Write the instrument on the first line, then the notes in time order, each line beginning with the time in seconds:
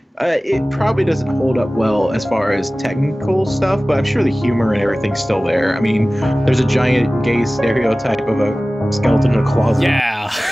grand piano
0.52 C#2
0.78 G#2
1.02 G#3
1.27 C#4
1.51 F4
1.75 G#4
2.00 C#5
2.25 F5
2.50 G#4
2.74 C#4
2.96 G#3
3.22 G#2
3.47 C#2
3.70 G#3
3.94 G#2
4.18 C#4
4.42 F4
4.65 G#4
4.88 C#5
5.11 F5
5.34 G#4
5.57 C#4
5.79 G#3
6.00 G#2
6.22 C#2
6.45 G#2
6.68 G#3
6.89 C#4
7.12 F4
7.35 G#4
7.59 C#5
7.84 F5
8.08 G#4
8.31 C#4
8.55 G#3
8.81 G#2
9.04 C#2
9.27 G#3
9.52 G#2
9.76 C#4